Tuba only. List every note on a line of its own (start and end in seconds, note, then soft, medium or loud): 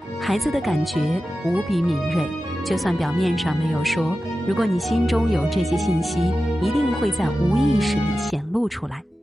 0.03 0.56 F#1 medium
0.64 1.17 F#1 medium
1.24 1.77 F#1 medium
1.84 2.38 F#1 medium
2.44 2.97 F1 medium
3.05 3.57 F1 medium
3.64 4.17 F#1 medium
4.24 4.77 F#1 medium
4.84 5.37 D#2 medium
5.43 5.96 D#2 medium
6.03 6.56 D#2 medium
6.62 7.06 D#2 medium
7.21 7.74 D2 medium
7.81 8.30 D2 medium